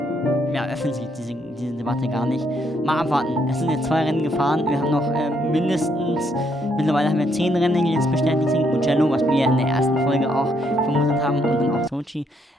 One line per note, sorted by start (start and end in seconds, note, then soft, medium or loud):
0.00 0.22 D3 medium
0.00 0.29 C4 soft
0.00 0.24 D4 soft
0.00 0.30 D#4 soft
0.00 0.29 F4 soft
0.00 0.30 A#4 medium
0.00 0.24 D5 medium
0.00 0.30 F5 medium
0.09 0.27 F3 soft
0.22 1.81 C3 soft
0.22 1.81 D#3 soft
0.22 1.82 D4 soft
0.22 1.83 G4 soft
0.22 0.80 D5 medium
0.80 1.33 C5 medium
1.86 3.32 C3 soft
1.86 2.14 A#5 soft
2.05 2.32 D#5 soft
2.14 2.34 A#3 soft
2.22 2.49 A#5 soft
2.26 2.66 D#4 soft
2.41 2.66 D#5 soft
2.56 2.82 G4 soft
2.65 2.84 A#3 soft
2.74 2.96 D#4 soft
2.74 2.89 F4 soft
2.89 3.08 D#3 soft
2.89 3.14 D#5 soft
3.05 3.30 G4 soft
3.13 3.32 A#3 soft
3.20 3.36 D#4 soft
3.20 3.36 A#5 soft
3.36 4.79 C3 soft
3.36 3.62 A5 soft
3.52 3.78 F5 soft
3.60 3.80 A3 soft
3.68 3.94 A5 soft
3.84 4.11 F5 soft
4.00 4.27 G4 soft
4.09 4.29 A3 soft
4.16 4.33 F4 soft
4.32 4.53 F3 soft
4.32 4.59 F5 soft
4.48 4.75 G4 soft
4.57 4.77 A3 soft
4.67 4.83 A5 medium
4.82 6.31 D3 medium
4.82 5.09 A#5 medium
4.98 5.25 F5 soft
5.07 5.27 A#3 soft
5.14 5.42 A#5 medium
5.32 5.59 F5 medium
5.43 5.64 A#3 soft
5.48 5.75 F4 soft
5.56 5.77 F3 soft
5.64 5.82 D#4 soft
5.81 6.03 F3 soft
5.81 6.10 F5 soft
5.99 6.28 F4 soft
6.08 6.29 A#3 soft
6.16 6.35 A#5 soft
6.34 7.92 C#3 soft
6.34 6.63 G#5 soft
6.52 6.81 F5 soft
6.62 6.84 G#3 soft
6.70 7.00 G#5 soft
6.88 7.17 F5 soft
7.02 7.24 G#3 soft
7.02 7.35 F4 soft
7.13 7.36 F3 soft
7.24 7.42 D#4 soft
7.41 7.64 F3 soft
7.41 7.71 F5 soft
7.61 7.89 F4 soft
7.69 7.91 G#3 soft
7.77 7.96 G#5 soft
7.95 9.41 C3 medium
7.95 8.23 A#5 medium
8.14 8.41 D#5 medium
8.22 8.62 D#4 medium
8.30 8.57 G4 medium
8.47 8.74 D#5 medium
8.64 8.90 G4 medium
8.73 9.12 A#3 medium
8.81 9.07 D#5 medium
8.96 9.35 D#4 medium
8.96 9.22 G4 medium
9.15 9.40 D#5 medium
9.21 9.46 A#3 medium
9.28 9.45 A#5 medium
9.46 10.89 C3 medium
9.46 9.72 A5 medium
9.63 9.89 F5 medium
9.79 10.05 G4 medium
9.96 10.22 F5 medium
10.12 10.38 G4 medium
10.20 10.59 A3 medium
10.29 10.55 F5 medium
10.45 10.71 G4 medium
10.63 10.87 F5 medium
10.71 10.94 A3 medium
10.78 10.93 A5 medium
10.94 11.88 D3 medium
10.94 11.19 A#5 medium
11.10 11.35 F5 medium
11.27 11.52 F4 medium
11.44 11.81 A#3 medium
11.44 11.68 F5 medium
11.60 11.84 F4 medium
11.67 11.88 F3 medium
11.75 11.88 F5 medium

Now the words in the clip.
ja, öffnet sich diese, diese Debatte gar nicht. Mal abwarten. Es sind jetzt zwei Rennen gefahren. Wir haben noch äh, mindestens, mittlerweile haben wir zehn Rennen, die jetzt bestätigt sind. Mugello, was wir ja in der ersten Folge auch vermutet haben, und dann auch Sochi.